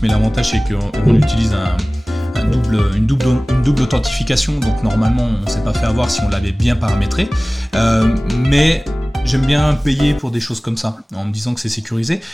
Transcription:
0.09 sub bass G1, grand piano B3 D4 G4, synth pluck G5, kick, closed hi-hat, high bongo
0.24 closed hi-hat
0.37 synth pluck F5, closed hi-hat
0.52 sub bass F1, synth pluck G5, kick
0.65 cross-stick, closed hi-hat
0.81 closed hi-hat
0.94 sub bass G1, grand piano B3 D4 G4, synth pluck E5, closed hi-hat, high bongo, low bongo
1.22 sub bass D2, grand piano C4 D4 F4, synth pluck F5, kick, closed hi-hat, high bongo
1.37 closed hi-hat
1.50 grand piano C4 D4 F4, closed hi-hat, high bongo
1.66 sub bass D2, synth pluck F5, kick
1.79 cross-stick, snare, closed hi-hat
1.94 closed hi-hat
2.07 sub bass E2, grand piano C4 D4 F4, closed hi-hat, low bongo
2.35 sub bass C2, grand piano C4 E4 G4, synth pluck E5, kick, closed hi-hat, high bongo
2.64 closed hi-hat
2.79 sub bass B1, synth pluck D5, kick
2.92 closed hi-hat
3.20 sub bass C2, grand piano C4 E4 G4, synth pluck C5, cross-stick, snare, closed hi-hat, high bongo, low bongo
3.48 sub bass F1, grand piano A3 F4 G4, synth pluck D5, kick, closed hi-hat, high bongo
3.64 closed hi-hat
3.77 grand piano A3 F4 G4, cross-stick, snare, closed hi-hat, high bongo
3.92 sub bass F1, synth pluck E5, kick
4.05 synth pluck F5, cross-stick, closed hi-hat
4.20 closed hi-hat
4.33 sub bass G1, closed hi-hat, low bongo
4.62 sub bass G1, grand piano B3 D4 G4, synth pluck G5, kick, closed hi-hat, high bongo
4.90 synth pluck F5, closed hi-hat
5.05 sub bass F1, synth pluck G5, kick
5.19 closed hi-hat
5.46 sub bass G1, grand piano B3 D4 G4, synth pluck E5, closed hi-hat, high bongo, low bongo
5.75 sub bass D2, grand piano C4 D4 F4, synth pluck F5, kick, closed hi-hat, high bongo
5.90 closed hi-hat
6.03 grand piano C4 D4 F4, snare, closed hi-hat, high bongo
6.18 sub bass D2, synth pluck F5, kick
6.32 cross-stick, snare, closed hi-hat
6.47 closed hi-hat
6.60 sub bass E2, kick, closed hi-hat, low bongo
6.88 sub bass C2, grand piano C4 E4 G4, synth pluck E5, kick, closed hi-hat, high bongo
7.17 closed hi-hat
7.32 sub bass B1, synth pluck D5, kick
7.45 closed hi-hat
7.73 sub bass C2, grand piano C4 E4 G4, synth pluck C5, cross-stick, snare, closed hi-hat, high bongo, low bongo
8.01 sub bass F1, grand piano A3 F4 G4, synth pluck D5, kick, closed hi-hat, high bongo
8.17 closed hi-hat
8.30 grand piano A3 F4 G4, cross-stick, snare, closed hi-hat, high bongo
8.45 sub bass F1, synth pluck E5, kick
8.58 synth pluck F5, cross-stick, closed hi-hat
8.73 closed hi-hat
8.86 sub bass G1, grand piano A3 F4 G4, closed hi-hat, low bongo
9.14 sub bass G1, grand piano B3 D4 G4, synth pluck G5, kick, closed hi-hat, high bongo
9.30 closed hi-hat
9.43 synth pluck F5, closed hi-hat
9.58 sub bass F1, synth pluck G5, kick
9.71 cross-stick, closed hi-hat
9.86 closed hi-hat
9.99 sub bass G1, grand piano B3 D4 G4, synth pluck E5, closed hi-hat, high bongo, low bongo

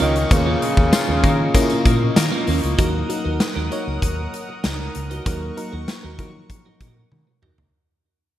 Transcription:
Already playing: fm electric piano A#3 C#4 F4, analog synth pad A#4 C#6
0.00 fingered electric bass C#2, tenor saxophone D#3, overdriven electric guitar F3 A#3, clean electric guitar C#4 F4 A#4, analog synth pad D#5, closed hi-hat
0.15 muted clean electric guitar stroke, closed hi-hat
0.30 fingered electric bass D#2, overdriven electric guitar A#2 F3, tenor saxophone C#3, fm electric piano A#3 B3 F4, muted clean electric guitar stroke, kick, closed hi-hat
0.34 overdriven electric guitar A#3, fm electric piano C#4
0.46 clean electric guitar C#4 F4 A#4
0.62 clean electric guitar C#4 F4 A#4, closed hi-hat
0.77 fingered electric bass D#2, muted clean electric guitar stroke, kick
0.92 clean electric guitar F4, muted clean electric guitar stroke, snare, closed hi-hat, tambourine
1.08 fingered electric bass D#2, clean electric guitar C#4 F4 A#4
1.23 fingered electric bass D#3, clean electric guitar A#3 C#4 F4 A#4, kick, closed hi-hat
1.39 muted clean electric guitar stroke
1.54 overdriven electric guitar A#2 F3 A#3, fm electric piano A#3 C#4 E4, clean electric guitar A#3, muted clean electric guitar stroke, kick, closed hi-hat
1.62 fm electric piano F4
1.70 clean electric guitar C#4 F4 A#4, closed hi-hat
1.85 fingered electric bass A#2, clean electric guitar A#3 C#4 F4 A#4, kick, closed hi-hat
2.01 muted clean electric guitar stroke
2.16 fingered electric bass D#3, clean electric guitar A#3, muted clean electric guitar stroke, snare, closed hi-hat, tambourine
2.31 clean electric guitar C#4 F4 A#4
2.47 fingered electric bass D#2, overdriven electric guitar F3 A#3, clean electric guitar C#4 F4 A#4, open hi-hat
2.63 fingered electric bass C#2, muted clean electric guitar stroke, closed hi-hat
2.78 fingered electric bass D#2, fm electric piano F#3 A#3 D#4 A#4, clean electric guitar D#4 F#4 A#4, analog synth pad A#4 F#5 D#6, kick, closed hi-hat
2.94 muted clean electric guitar stroke
3.09 fm electric piano F#3 A#3 D#4 A#4, muted clean electric guitar stroke, closed hi-hat
3.24 fingered electric bass D#2, clean electric guitar D#4 F#4 A#4
3.40 muted clean electric guitar stroke, snare, closed hi-hat
3.56 fingered electric bass D#2, clean electric guitar D#4 F#4 A#4
3.71 fm electric piano F#3 A#3 D#4 C#5, clean electric guitar D#4 F#4 A#4, closed hi-hat
3.87 fingered electric bass C#2, muted clean electric guitar stroke
4.02 fingered electric bass D#2, muted clean electric guitar stroke, kick, closed hi-hat
4.18 muted clean electric guitar stroke
4.34 closed hi-hat
4.49 muted clean electric guitar stroke
4.64 fingered electric bass C#2, clean electric guitar D#4 F#4 A#4, snare, closed hi-hat
4.79 muted clean electric guitar stroke
4.95 fingered electric bass C#2, muted clean electric guitar stroke, closed hi-hat
5.10 clean electric guitar D#4 F#4 A#4, closed hi-hat
5.25 fingered electric bass D#2, fm electric piano F#3 A#3 D#4 A#4, clean electric guitar D#4 F#4 A#4, analog synth pad C#6, kick, closed hi-hat
5.41 muted clean electric guitar stroke
5.56 fm electric piano F#3 A#3 D#4 A#4, muted clean electric guitar stroke, closed hi-hat
5.72 fingered electric bass D#2, clean electric guitar D#4 F#4 A#4
5.88 muted clean electric guitar stroke, snare, closed hi-hat
6.03 fingered electric bass D#2, clean electric guitar D#4 F#4 A#4
6.19 fingered electric bass D#3, fm electric piano F3 A#3 D#4 A#4, clean electric guitar D#4 F#4 A#4, kick, closed hi-hat
6.25 fm electric piano F#3
6.34 muted clean electric guitar stroke
6.50 muted clean electric guitar stroke, kick, closed hi-hat
6.65 clean electric guitar D#4 F#4 A#4
6.81 fingered electric bass A#2, clean electric guitar D#4 F#4 A#4, kick, closed hi-hat
6.96 muted clean electric guitar stroke
7.12 fingered electric bass D#3, high tom
7.27 muted clean electric guitar stroke
7.42 fingered electric bass D#2, clean electric guitar D#4 F#4 A#4, mid tom
7.58 fingered electric bass C#2, muted clean electric guitar stroke, floor tom

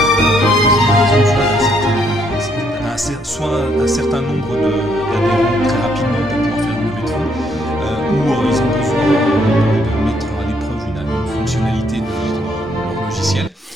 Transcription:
Already playing: cello section A#4, violin section D6
0.18 double bass section G1, viola section A#3 D#4, violin section D#6
0.41 double bass section G#1, viola section C4 D#4, cello section G#4, violin section C6
0.64 double bass section G#1, viola section C4 D#4
0.76 violin section A#5
0.87 double bass section G#1, viola section C4 D#4, violin section F5
1.10 double bass section G#1, viola section C4 D#4, violin section D#5
1.34 double bass section G#1, viola section C4 F4, violin section F5
1.58 double bass section G#1, viola section C4 F4, violin section A#5
1.82 double bass section G#1, viola section C4 F4, cello section F4, violin section G#5
1.94 violin section G5
2.06 double bass section G#1, viola section C4 F4
2.18 violin section F5
2.30 double bass section A#1, viola section D#4 G4, cello section G4, violin section D#5
2.54 double bass section A#1, cello section D4, viola section D#4 G4
2.79 double bass section A#1, viola section D4 F4
3.03 double bass section A#1, viola section D4 F4, cello section F4
3.26 double bass section D#2, cello section D#4, viola section G4, violin section A#4 G5
3.50 violin section C5
3.74 cello section A#3, violin section A#4
3.87 cello section C4
4.10 cello section A#3
4.20 double bass section G1, cello section A#3, viola section G4, violin section A#4
4.33 cello section G3
4.44 cello section D#4
4.68 violin section A#5
4.90 cello section G4
5.12 double bass section G#1, cello section F4, viola section F4, violin section C5 G#5
5.59 cello section C4, viola section D#4, violin section C5 F5
5.72 cello section D4
5.82 cello section C4
6.05 double bass section A#1, cello section A#3, viola section D4, violin section D5 F5
6.29 cello section D4
6.53 violin section G5
6.77 cello section F4, violin section F5
7.02 double bass section D#2, cello section D#4, viola section D#4, violin section A#4 G5
7.13 violin section G4 D#5, viola section G4
7.25 cello section C4, viola section D#4, violin section A#4 G5
7.37 viola section G4, violin section G4 D#5
7.49 double bass section D#2, cello section A#3, viola section D#4, violin section A#4 G5
7.61 cello section C4, viola section G4, violin section G4 D#5
7.72 viola section D#4, violin section A#4 G5
7.84 cello section A#3, viola section G4, violin section G4 D#5
7.95 double bass section G1, cello section A#3, viola section D#4, violin section A#4 G5
8.08 cello section G3, viola section G4, violin section G4 D#5
8.19 cello section C4, viola section D#4, violin section A#4 G5
8.31 viola section G4, violin section G4 D#5
8.43 double bass section G1, viola section D#4, violin section A#4 G5
8.54 violin section G4 D#5, viola section G4
8.65 viola section D#4, cello section D#4, violin section A#4 G5
8.76 violin section G4 D#5, viola section G4
8.88 double bass section G1, cello section D4, viola section D4, violin section A#4 A#5
9.00 viola section G4, violin section D5 G5
9.12 viola section D4, violin section A#4 A#5
9.24 viola section G4, violin section D5 G5
9.36 double bass section A1, cello section A3, viola section E4, violin section A4 C#5
9.48 cello section C#4, viola section G4, violin section C#5 E5
9.59 viola section E4, violin section A4 C#5
9.72 cello section E4, viola section G4, violin section C#5 E5
9.83 double bass section D2, cello section D4, viola section D4, violin section A4 F5
9.95 violin section F4 D5, viola section F4
10.08 viola section D4, violin section A4 F5
10.20 viola section F4, violin section F4 D5
10.32 double bass section D2, viola section D4, violin section A4 F5
10.44 viola section F4, violin section F4 D5
10.57 viola section D4, violin section A4 F5
10.68 viola section F4, violin section F4 D5
10.80 cello section D2, double bass section D2
11.04 viola section F4, violin section A4 D5
11.27 double bass section E1, cello section E2, viola section E4, violin section G4 C#5
11.51 viola section E4, violin section G4 C#5
11.74 cello section D2, double bass section D2
11.98 viola section F4, violin section A4 D5
12.21 cello section D2, double bass section D2
12.45 viola section F4, violin section A4 D5
12.68 double bass section F1, cello section F2, viola section F4, violin section A4 C5
12.91 viola section F4, violin section A4 C5
13.14 double bass section G1, cello section G2, viola section E4, violin section A#4
13.38 viola section E4, violin section A#4

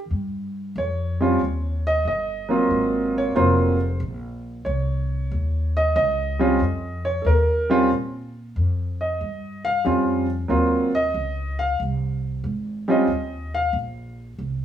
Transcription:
0.11 upright bass G2
0.76 upright bass F2, grand piano C#5
1.20 grand piano G3 C4 C#4 F4
1.41 upright bass D#2
1.87 grand piano D#5
2.05 upright bass G1, grand piano D#5
2.49 grand piano F#3 A#3 C4 F4
2.71 upright bass G#1
3.18 grand piano C#5
3.35 upright bass F1, grand piano F#3 A#3 C4 F4 C5
4.00 upright bass A#1
4.65 upright bass C2, grand piano C#5
5.31 upright bass D#2
5.77 grand piano D#5
5.96 upright bass C#2, grand piano D#5
6.39 grand piano G3 C4 C#4 F4
6.60 upright bass F2
7.05 grand piano C#5
7.22 upright bass D#2, grand piano A4
7.26 grand piano A#4
7.70 grand piano G3 C4 C#4 F4
7.90 upright bass A#2
8.56 upright bass F2
9.01 grand piano D#5
9.21 upright bass G2
9.65 grand piano F5
9.85 upright bass F2, grand piano G3 C4 C#4 F4
10.48 upright bass D#2, grand piano F#3 A#3 C4 F4
10.95 grand piano D#5
11.14 upright bass C#2
11.59 grand piano F5
11.80 upright bass C2
12.44 upright bass G#1
12.88 grand piano G3 C4 C#4 F4 D#5
13.07 upright bass D#2
13.54 grand piano F5
13.73 upright bass A#1
14.38 upright bass C2

